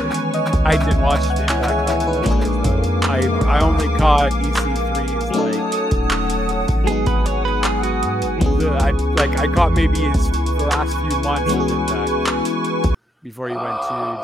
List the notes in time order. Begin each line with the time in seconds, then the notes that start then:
Already playing: C#2 D#3 E3 G#3 B3 C#4 B4 C#5 G#5 C#6
0.14 closed hi-hat
0.34 D#5, closed hi-hat
0.53 C#2, kick, closed hi-hat
0.72 E5, closed hi-hat
0.91 C#2, kick, closed hi-hat
1.10 closed hi-hat
1.23 closed hi-hat
1.30 F#5
1.36 closed hi-hat
1.49 E4 C#5 G#5, clap, closed hi-hat
1.68 G#4 E5, closed hi-hat
1.87 E4 C#5, closed hi-hat, open hi-hat
2.00 closed hi-hat
2.07 D#4 B4
2.13 closed hi-hat
2.22 A#1 F3 G#3 A#4 F5 D6, kick, closed hi-hat
2.26 A#3 D4
2.30 G#4
2.45 closed hi-hat
2.64 F2, kick, closed hi-hat
2.84 closed hi-hat
3.03 clap, closed hi-hat
3.22 closed hi-hat
3.41 A#1, kick, closed hi-hat
3.60 D2, kick, closed hi-hat
3.80 closed hi-hat
3.99 A#1, kick, closed hi-hat
4.18 closed hi-hat
4.31 closed hi-hat
4.44 closed hi-hat
4.56 clap, closed hi-hat
4.76 closed hi-hat
4.95 closed hi-hat
5.08 closed hi-hat
5.21 closed hi-hat
5.30 F#3 A3 C#5 F#5 A5 D#6, closed hi-hat
5.34 C#4 D#4
5.38 A4
5.53 closed hi-hat
5.72 closed hi-hat
5.91 D#1, kick, closed hi-hat
6.10 clap, closed hi-hat
6.30 closed hi-hat
6.49 closed hi-hat
6.68 G#1, kick, closed hi-hat
6.84 F#3 G#3 B3 G#4 B4 G#5 D#6, closed hi-hat
6.90 D#4 G#4
7.06 G#1 B4, kick, closed hi-hat
7.26 C#5, closed hi-hat
7.45 B4
7.64 G#4, clap, closed hi-hat
7.83 F#4, closed hi-hat
8.03 G#2, closed hi-hat, open hi-hat
8.22 G#1, closed hi-hat
8.38 C#2 E3 G#3 E4 B4 G#5 C#6, kick, closed hi-hat
8.42 B3 C#4 G#4
8.60 closed hi-hat
8.80 C#2, kick, closed hi-hat
8.99 closed hi-hat
9.18 clap, closed hi-hat
9.37 closed hi-hat
9.56 E2, kick, closed hi-hat
9.76 C#2, kick, closed hi-hat
9.95 closed hi-hat
10.14 C#2, kick, closed hi-hat
10.34 closed hi-hat
10.46 closed hi-hat
10.59 closed hi-hat
10.72 clap, closed hi-hat
10.91 closed hi-hat
11.11 closed hi-hat
11.23 closed hi-hat
11.36 closed hi-hat
11.46 E3 G#3, closed hi-hat
11.50 B3 C#4
11.54 F#4
11.60 G#4
11.68 closed hi-hat
11.88 closed hi-hat
12.07 closed hi-hat
12.26 clap, closed hi-hat
12.45 closed hi-hat
12.65 closed hi-hat
12.84 C#2, kick, closed hi-hat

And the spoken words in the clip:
day. I didn't watch Impact back in those days, though. I I only caught EC3's like. li- I like I caught maybe his the last few months of Impact before he went Ah.